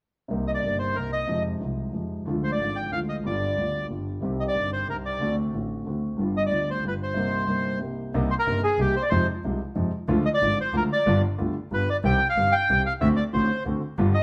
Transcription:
0.28 C2 C3 G3 A#3
0.32 D#4
0.47 D#5
0.54 D5
0.62 G1 G2 C3 G3 A#3
0.66 D#4
0.79 C5
0.94 C2 C3 G3 A#3 A#4
1.12 D#5
1.27 F2 C3 F3 G#3 D#4
1.61 C2 C3 F3 G#3 D#4
1.93 F2 C3 F3 G#3
1.97 D#4
2.26 D2 D3 F3 G#3 F4
2.44 C5
2.52 D5
2.59 G#1 G#2 D3 F3 G#3 F4
2.76 G5
2.90 D2 D3 F3 G#3 F5
2.95 F4
3.09 D#5
3.23 G1 G2 D3 G3 B3 F4 D5
3.56 D2 D3 G3 B3 F4
3.87 G1 G2 D3 G3 B3
3.92 F4
4.20 C2 C3 D#3 G3 C4 G4
4.40 D#5
4.48 D5
4.53 G1 G2 D#3 G3 C4
4.73 C5
4.87 C2 C3 D#3 G3 C4 A#4
4.91 G4
5.06 D5
5.19 D2 D3 A3 C4
5.24 F#4
5.52 A1 A2 D3 A3 C4
5.57 F#4
5.85 D2 D3 A3 C4 F#4
6.17 G1 G2 D3 G3 B3
6.21 F4
6.37 D#5
6.46 D5
6.51 D2 D3 G3 B3 F4
6.70 C5
6.82 G1 G2 D3 G3 B3 F4
6.88 B4
7.03 C5
7.16 C2 C3 G3 A#3 D#4
7.46 G1 G2 C3 G3 A#3
7.50 D#4
7.80 C2 C3 G3 A#3 D#4
8.14 C2 C3 G3 A#3 D#4
8.31 C5
8.39 A#4
8.46 G1 G2 C3 G3 A#3 D#4
8.64 G#4
8.78 C2 C3 G3 A#3 D#4 G4
8.96 C5
9.02 D5
9.10 F2 C3 F3 G#3 D#4 C5
9.44 C2 C3 F3 G#3 D#4
9.75 F2 C3 F3 G#3 D#4
10.08 D2 D3 F3 G#3 F4
10.26 D#5
10.34 D5
10.41 G#1 G#2 D3 F3 G#3 F4
10.61 C5
10.73 D2 D3 F3 G#3 F4 A#4
10.93 D5
11.06 G1 G2 D3 G3 B3 F4
11.38 D2 D3 G3 B3 F4
11.71 G1 G2 D3 G3 B3 F4 B4
11.90 D5
12.03 C2 C3 D#3 G3 C4 G4 G5
12.30 F5
12.36 G1 G2 D#3 G3 C4 G4
12.52 G5
12.69 C2 C3 D#3 G3 C4 G4
12.86 F5
13.01 D2 D3 A3 C4 F#4 E5
13.16 D5
13.33 A1 A2 D3 A3 C4 F#4 C5
13.65 D2 D3 A3 C4 F#4
13.98 G1 G2 D3 G3 B3 F4
14.14 D#5

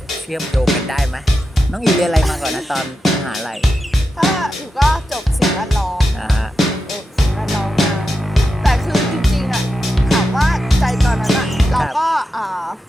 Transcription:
0.09 closed hi-hat
0.40 snare, closed hi-hat
0.54 kick
0.67 snare, closed hi-hat
0.98 kick, closed hi-hat
1.27 kick, closed hi-hat
1.56 kick, closed hi-hat
1.86 snare, closed hi-hat
2.16 kick, closed hi-hat
2.45 closed hi-hat
2.75 snare, closed hi-hat
3.05 snare, closed hi-hat
3.35 closed hi-hat
3.63 kick, closed hi-hat
3.94 kick, closed hi-hat
4.23 snare, closed hi-hat
4.52 closed hi-hat
4.82 kick, closed hi-hat
5.12 closed hi-hat
5.27 kick
5.42 snare, closed hi-hat
5.71 kick, closed hi-hat
6.00 kick, closed hi-hat
6.30 kick, closed hi-hat
6.59 snare, closed hi-hat
6.89 closed hi-hat
7.18 G#1, kick, closed hi-hat
7.47 G#1, snare, closed hi-hat
7.77 G#1, snare, closed hi-hat
8.07 G#1, closed hi-hat
8.36 G#1, kick, closed hi-hat
8.66 G#1, kick, closed hi-hat
8.95 A#1, snare, closed hi-hat
9.24 B1, kick, closed hi-hat
9.53 B1, closed hi-hat
9.82 B1, closed hi-hat
9.97 kick
10.11 B1, snare, closed hi-hat
10.41 B1, kick, closed hi-hat
10.71 B1, kick, closed hi-hat
11.01 B1, kick, closed hi-hat
11.29 E1, snare, closed hi-hat
11.60 F#1, kick, closed hi-hat

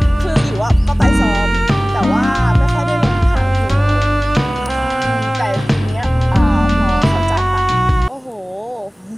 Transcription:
Already playing: E1 D4
0.01 kick, closed hi-hat
0.21 closed hi-hat
0.36 A1, snare, closed hi-hat
0.55 closed hi-hat
0.70 E1, kick, closed hi-hat
0.87 closed hi-hat
1.00 F1 G3 A#3 C4 A#4, kick, closed hi-hat
1.04 D#4
1.35 closed hi-hat
1.54 closed hi-hat
1.68 G1 G4, snare, closed hi-hat
1.89 closed hi-hat
2.01 G3 A#3 C4 D4 D#4, closed hi-hat
2.22 F4, closed hi-hat
2.35 A#1, closed hi-hat
2.55 kick, closed hi-hat
2.69 closed hi-hat
2.88 closed hi-hat
3.03 G1, snare, closed hi-hat
3.22 kick, closed hi-hat
3.35 F#1 C4, closed hi-hat
3.55 closed hi-hat
3.69 G1 D4, closed hi-hat
3.89 closed hi-hat
4.02 closed hi-hat
4.22 closed hi-hat
4.35 C2 B3, snare, closed hi-hat
4.56 closed hi-hat
4.68 C4, closed hi-hat
4.90 muted upright bass stroke, closed hi-hat
5.02 A1, closed hi-hat
5.22 closed hi-hat
5.35 closed hi-hat
5.54 snare, closed hi-hat
5.69 G1, snare, closed hi-hat
5.89 closed hi-hat
6.03 D#1 C4, closed hi-hat
6.21 closed hi-hat
6.34 E1 F#3 A3 B3 D4, kick, closed hi-hat
6.39 D4
6.69 closed hi-hat
6.89 closed hi-hat
7.02 F#1 E4, snare, closed hi-hat
7.23 closed hi-hat
7.37 F#4, closed hi-hat
7.58 closed hi-hat
7.69 B1, closed hi-hat
7.89 kick, closed hi-hat
8.02 closed hi-hat

